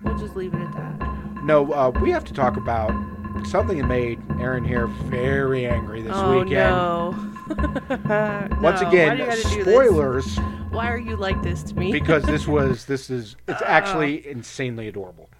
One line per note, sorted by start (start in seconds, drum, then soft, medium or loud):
0.06 taiko medium
0.06 taiko mid medium
0.06 taiko high medium
0.06 high woodblock soft
0.42 taiko high soft
0.54 taiko mid medium
0.54 taiko high medium
0.54 high woodblock soft
0.66 high woodblock soft
0.78 taiko mid medium
0.78 high woodblock soft
0.89 taiko high soft
1.01 taiko medium
1.01 taiko high medium
1.01 high woodblock soft
1.25 taiko high soft
1.36 taiko high soft
1.36 high woodblock soft
1.48 taiko high medium
1.48 high woodblock soft
1.72 high woodblock soft
1.84 taiko high soft
1.94 taiko medium
1.94 taiko low-mid medium
1.94 taiko high medium
1.94 high woodblock soft
2.31 taiko high soft
2.42 taiko low-mid medium
2.42 taiko high medium
2.42 high woodblock soft
2.54 high woodblock soft
2.65 taiko low-mid medium
2.65 high woodblock soft
2.77 taiko low-mid medium
2.77 taiko high soft
2.88 taiko medium
2.88 taiko low-mid medium
2.88 taiko high medium
2.88 high woodblock soft
3.12 taiko low-mid medium
3.12 taiko high soft
3.24 taiko low-mid medium
3.24 taiko high soft
3.24 high woodblock soft
3.35 taiko low-mid medium
3.35 taiko high medium
3.35 high woodblock soft
3.59 taiko low-mid medium
3.59 high woodblock soft
3.72 taiko high soft
3.82 taiko medium
3.82 taiko low-mid medium
3.82 taiko mid medium
3.82 taiko high medium
3.82 high woodblock medium
4.19 taiko high soft
4.29 taiko low-mid medium
4.29 taiko mid medium
4.29 taiko high medium
4.29 high woodblock soft
4.42 high woodblock soft
4.53 taiko low-mid medium
4.53 taiko mid medium
4.53 high woodblock soft
4.65 taiko low-mid medium
4.65 taiko mid medium
4.65 taiko high soft
4.76 taiko medium
4.76 taiko high medium
4.76 high woodblock soft
5.00 taiko low-mid medium
5.00 taiko mid medium
5.00 taiko high soft
5.12 taiko high soft
5.12 high woodblock soft
5.24 taiko low-mid medium
5.24 taiko mid medium
5.24 taiko high medium
5.24 high woodblock soft
5.47 high woodblock soft
5.60 taiko high soft
5.71 taiko medium
5.71 taiko low-mid medium
5.71 taiko high medium
5.71 high woodblock soft
6.06 taiko high medium
6.17 taiko low-mid medium
6.17 taiko high medium
6.17 high woodblock soft
6.29 high woodblock soft
6.40 taiko low-mid medium
6.40 high woodblock soft
6.53 taiko high soft
6.64 taiko medium
6.64 taiko high medium
6.64 high woodblock soft
6.88 taiko high soft
7.00 taiko high soft
7.00 high woodblock soft
7.11 taiko high medium
7.11 high woodblock soft
7.36 high woodblock soft
7.47 taiko high soft
7.58 taiko medium
7.58 taiko mid medium
7.58 taiko high medium
7.58 high woodblock medium
7.94 taiko high soft
8.05 taiko mid medium
8.05 taiko high medium
8.05 high woodblock soft
8.17 high woodblock soft
8.28 taiko mid medium
8.28 high woodblock soft
8.40 taiko high soft
8.51 taiko medium
8.51 taiko high medium
8.51 high woodblock soft
8.75 taiko high soft
8.87 taiko high soft
8.87 high woodblock soft
8.98 taiko high medium
8.98 high woodblock soft
9.22 high woodblock soft
9.33 taiko high soft
9.44 taiko medium
9.44 taiko low-mid medium
9.44 taiko high medium
9.44 high woodblock soft
9.79 taiko high soft
9.90 taiko low-mid medium
9.90 taiko high medium
9.90 high woodblock soft
10.03 high woodblock soft
10.14 taiko low-mid medium
10.14 high woodblock soft
10.26 taiko low-mid medium
10.26 taiko high soft
10.37 taiko medium
10.37 taiko low-mid medium
10.37 taiko high medium
10.37 high woodblock soft
10.61 taiko low-mid medium
10.61 taiko high soft
10.72 taiko low-mid medium
10.72 taiko high soft
10.72 high woodblock soft
10.84 taiko low-mid medium
10.84 taiko high medium
10.84 high woodblock soft
11.07 taiko low-mid medium
11.07 high woodblock soft
11.19 taiko high soft
11.30 taiko medium
11.30 taiko low-mid medium
11.30 taiko mid medium
11.30 taiko high medium
11.30 high woodblock soft
11.42 taiko low-mid medium
11.42 taiko mid medium
11.66 taiko high soft
11.77 taiko low-mid medium
11.77 taiko mid medium
11.77 taiko high medium
11.77 high woodblock soft
12.00 taiko low-mid medium
12.00 taiko mid medium
12.00 high woodblock soft
12.12 taiko high soft
12.23 taiko medium
12.23 taiko low-mid medium
12.23 taiko mid medium
12.23 taiko high medium
12.23 high woodblock soft
12.35 taiko low-mid medium
12.35 taiko mid medium
12.47 taiko low-mid medium
12.47 taiko mid medium
12.47 taiko high soft
12.58 taiko low-mid medium
12.58 taiko mid medium
12.58 taiko high soft
12.58 high woodblock soft
12.70 taiko low-mid medium
12.70 taiko mid medium
12.70 taiko high medium
12.70 high woodblock soft